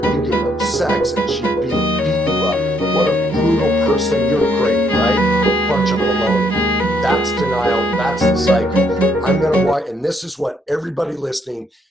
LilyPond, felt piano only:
\new Staff \with { instrumentName = "Felt piano" } { \time 3/4 \key ees \minor \tempo 4 = 112 ees,16 aes'16 f'16 ces''8 aes'16 f'16 ces''8 aes'16 f'16 ces''16 | ees,4 <des' ges' bes'>4 <des' ges' bes'>4 | ees,4 <des' aes' bes'>4 <des' aes' bes'>4 | ees,4 <ges' aes' ces''>4 <ges' aes' ces''>4 |
ees,4 <f' aes' ces''>4 <f' aes' ces''>4 | ees,16 ges'16 des''16 bes'16 des'16 bes'16 aes'16 bes'16 aes'16 bes'16 ges'16 bes'16 | }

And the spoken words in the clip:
You gave up sex, and she beat, beat you up. What a brutal person. You're great, right? Bunch of baloney. That's denial. That's the cycle. I'm going to watch, and this is what everybody listening,